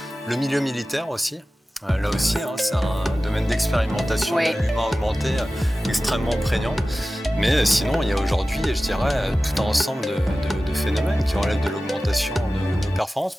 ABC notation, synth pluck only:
X:1
M:4/4
L:1/16
Q:"Swing 16ths" 1/4=129
K:Ador
V:1 name="Synth pluck"
z16 | z6 c6 z2 e2 | z2 e2 z2 c2 d3 z4 z | z6 c6 z2 e2 |
z3 e2 z g3 z6 z | z6 c6 z2 e2 | z2 e2 z2 c2 d3 z4 z |]